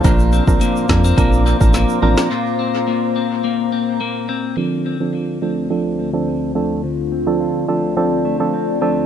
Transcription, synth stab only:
X:1
M:4/4
L:1/16
Q:1/4=106
K:Dm
V:1 name="Synth stab"
[F,CDB]3 [F,CDB]3 [F,CDB]2 [F,CDB]3 [F,CDB]3 [F,CDB]2 | z16 | [F,CDA]3 [F,CDA]3 [F,CDA]2 [F,CDA]3 [F,CDA]3 [F,CDA]2 | z3 [F,CDA]3 [F,CDA]2 [F,CDA]3 [F,CDA]3 [F,CDA]2 |]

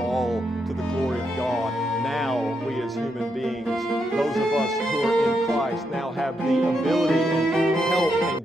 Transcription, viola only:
X:1
M:6/8
L:1/16
Q:3/8=87
K:Bbm
V:1 name="Viola"
=A,6 A,3 C3 | D6 D3 E F2 | B,2 B,2 B,2 B,2 B,2 B,2 | =A,2 A,2 A,2 B,2 B,2 B,2 |
F,2 F,2 F,2 F,2 F,2 F,2 | =E,2 E,2 E,2 F,2 F,2 F,2 |]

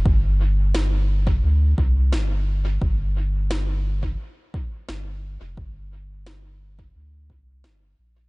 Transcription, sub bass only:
X:1
M:4/4
L:1/16
Q:1/4=87
K:Gm
V:1 name="Sub bass" clef=bass
G,,,8 D,,2 C,,2 G,,,4 | G,,,8 z4 G,,,3 F,,, | G,,,8 D,,2 C,,2 G,,,2 B,,,2 |]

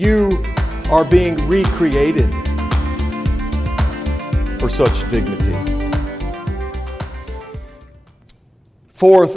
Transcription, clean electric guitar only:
X:1
M:4/4
L:1/16
Q:1/4=112
K:Am
V:1 name="Clean electric guitar"
G, A, C E G, A, C E G, A, C E G, A, C E | A, C D F A, C D F A, C D F A, C D F | G, B, D G G, B, D G G, B, D G G, B, D G | G, C D G G, C D G G, C G, D d G g G, |]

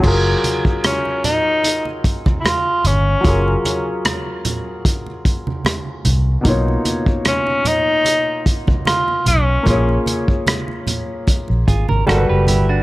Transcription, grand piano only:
X:1
M:4/4
L:1/8
Q:"Swing 16ths" 1/4=75
K:F#
V:1 name="Grand piano"
[F,EGA]8 | [F,EGA]8 | [B,,A,DEc]8 | [A,EGc]6 [=G,F=A^AB]2 |]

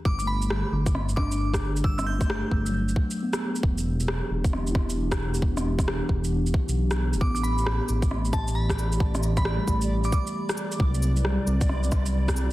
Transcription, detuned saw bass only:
X:1
M:4/4
L:1/16
Q:"Swing 16ths" 1/4=134
K:G
V:1 name="Detuned saw bass" clef=bass
G,,,4 G,,, z G,,,4 G,,,6 | G,,,4 G,,, z G,,,4 z6 | E,,,4 E,,, z E,,,4 E,,,6 | E,,,4 E,,, z E,,,4 z B,,, B,,,3 E,,, |
A,,,4 A,,, z A,,,4 A,,,6 | A,,,4 A,,, z A,,,4 z6 | C,,4 C,, z C,,4 C,,6 |]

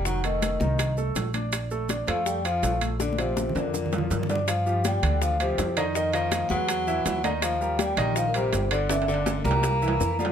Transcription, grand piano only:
X:1
M:4/4
L:1/8
Q:1/4=163
K:Bb
V:1 name="Grand piano"
[E,E] [A,A]2 [E,E]2 [A,A]2 [Dd]- | [Dd] [A,A] [Dd] [A,A]2 [F,F] [A,A]2 | [D,D] [F,F]2 [D,D]2 [F,F]2 [Dd] | [K:Gm] z [F,FG]2 [D,Dd]2 [F,FG]2 [E,Ee] |
[E,Ee] [E,Ee]2 [_A,_A=B]2 [=E,=E=e]2 [_E,_E_e]- | [E,Ee] [G,GB]2 [E,Ee]2 [G,GB]2 [D,Dd] | [D,Dd] [D,Dd]2 [G,GB]2 [=E,=E=e]2 [F,Ff] |]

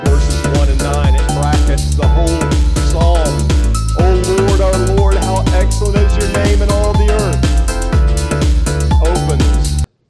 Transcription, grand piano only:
X:1
M:4/4
L:1/16
Q:"Swing 16ths" 1/4=122
K:Ddor
V:1 name="Grand piano"
[D,DEFAB]3 [D,DEFAB] z2 [D,DEFAB] z2 [D,DEFAB]2 z [D,DEFAB] z3 | [D,DEFAB]3 [D,DEFAB] z2 [D,DEFAB] z2 [D,DEFAB]2 z [A,DEFAB] z3 | [A,DEGAB]3 [A,DEGAB] z2 [A,DEGAB] z2 [A,DEGAB]2 z [A,DEGAB] z3 | [F,CEFAc]3 [F,CEFAc] z2 [F,CEFAc] z2 [F,CEFAc]2 z [F,CEFAc] z [CEFAc]2 |
[D,DEFAB]3 [D,DEFAB] z2 [D,DEFAB] z2 [D,DEFAB]2 z [D,DEFAB] z3 |]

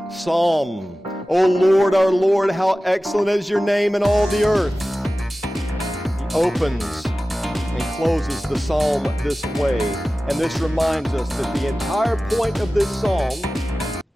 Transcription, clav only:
X:1
M:4/4
L:1/16
Q:"Swing 16ths" 1/4=120
K:Eb
V:1 name="Clav"
[G,B,DF]8 [G,B,CE] z2 [G,B,CE] [G,B,CE]2 [A,B,EF]2- | [A,B,EF]6 z2 [G,DEF] z3 [G,DEF] z3 | [B,DFG]6 z2 [B,CEG] z2 [B,CEG] [B,CEG]2 [A,B,EF]2- | [A,B,EF]6 z2 [G,DEF] z2 [G,DEF] [G,DEF]2 [B,DFG]2- |
[B,DFG]8 [B,CEG] z2 [B,CEG] [B,CEG]2 [A,B,EF]2- | [A,B,EF]6 z2 [G,DEF] z2 [G,DEF] [G,DEF]2 [B,DFG]2- | [B,DFG]8 [B,CEG] z2 [B,CEG] [B,CEG]2 [A,B,EF]2 |]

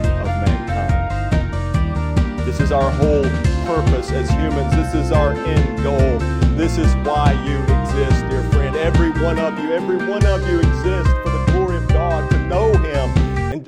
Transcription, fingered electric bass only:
X:1
M:4/4
L:1/16
Q:1/4=142
K:Dphr
V:1 name="Fingered electric bass" clef=bass
F,,,2 F,,,3 z F,,,2 F,,,2 G,,,2 F,,,2 F,,,2 | E,,2 E,,3 z E,,2 E,,2 D,,2 E,,2 E,,2 | D,,2 z D,,2 z D,,2 D,,2 D,,2 C,,2 C,,2 | D,,2 z D,,2 z D,,2 D,,2 D,,2 C,,2 B,,,2 |
C,,2 z C,,2 z C,,2 C,,2 C,,2 B,,,2 B,,,2 | C,,2 z C,,2 z C,,2 z8 | C,,4 C,,2 C,,3 z C,,2 C,,2 B,,,2 | C,,4 C,,2 C,,3 z C,,2 C,,2 F,,,2 |]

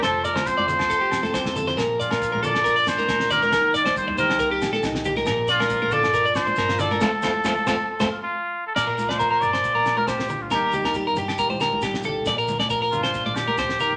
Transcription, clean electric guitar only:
X:1
M:4/4
L:1/16
Q:1/4=138
K:Bb
V:1 name="Clean electric guitar"
c2 d c2 d z2 A G2 A c2 A c | B2 d B2 B A2 B d2 B B2 d B | B2 d c2 z c2 B G2 A z2 G B | B2 d B2 B A2 B d2 z B2 d B |
[FAc] z [FAc] z [FAc] z [FAc] z2 [FAc] z6 | d B2 d B B2 c2 B2 B c2 z2 | B2 G B G B G G B c B2 G2 A2 | d B2 d B B2 c2 d2 B c2 B2 |]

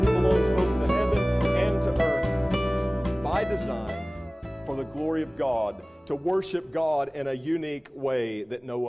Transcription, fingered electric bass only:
X:1
M:4/4
L:1/16
Q:1/4=109
K:Amix
V:1 name="Fingered electric bass" clef=bass
B,,,2 B,,,6 B,,,6 B,,, z | B,,,2 B,,,6 B,,,4 E,,2 E,, z | A,,,2 A,,,6 E,,6 A,,, z | A,,,2 A,,,6 C,,4 D,,2 D,, z |]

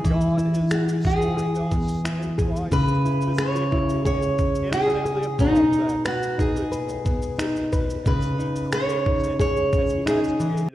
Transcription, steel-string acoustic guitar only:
X:1
M:4/4
L:1/8
Q:1/4=90
K:C#dor
V:1 name="Steel-string acoustic guitar"
E2 F G4 z | B2 c2 c2 G2 | D2 F G4 z | B2 c2 c2 G2 |]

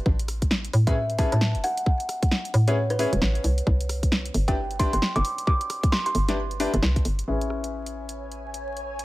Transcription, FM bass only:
X:1
M:4/4
L:1/16
Q:"Swing 16ths" 1/4=133
K:A
V:1 name="FM bass" clef=bass
A,,,6 A,,4- A,, A,,2 E,,, z2 | z6 A,,4- A,, E,,, A,,, z =C,, z | =C,,6 =G,,,4- G,,, G,,, z G,,, z2 | z6 =G,,,4- G,,, G,,, =C,, z G,,, z |
A,,,16 |]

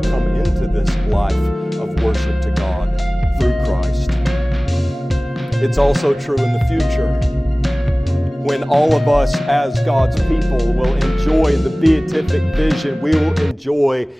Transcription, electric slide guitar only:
X:1
M:4/4
L:1/8
Q:"Swing 16ths" 1/4=71
K:Bbm
V:1 name="Electric slide guitar"
c3 =A2 c2 f | e2 d2 c c2 f | e2 d2 c e2 d | c2 =A2 G c2 B |]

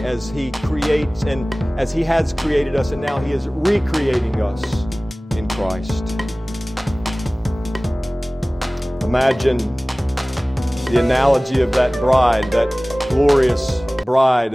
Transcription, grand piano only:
X:1
M:4/4
L:1/8
Q:1/4=154
K:Am
V:1 name="Grand piano" clef=bass
[A,,A,] A,,2 A,, A,, A,, A, A,, | F,, F,,2 F,, F,, F,, A, F,, | C, C,2 C, C, C, B, C, | A,, A,,2 A,, A,, A,, A, A,, |
A,, A,,2 A,, A,, A,, A, A,, | F,, F,,2 F,, F,, F,, A, F,, | C, C,2 C, C, C, B, C, | z8 |
z8 |]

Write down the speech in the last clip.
as He creates and as He has created us, and now He is recreating us in Christ. Imagine the analogy of that bride, that glorious bride